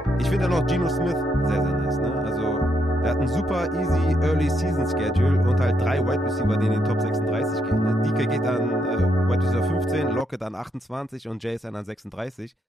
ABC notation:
X:1
M:12/8
L:1/8
Q:3/8=47
K:B
V:1 name="Tonewheel organ"
[=DE=GA] [C^DF=A]8- [CDFA]3 | [CDF=A]12 |]
V:2 name="Fingered electric bass" clef=bass
B,,,3 C,,3 D,,3 E,,3 | F,,3 G,,3 =A,,3 F,,3 |]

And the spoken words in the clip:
Ich finde ja noch Geno Smith sehr, sehr nice, ne? Also, der hat ein super easy Early Season Schedule und halt drei Wide Receiver, die in den Top 36 gehen. Ne? DK geht an äh, Wide Receiver 15, Lockett an 28 und JSN an 36.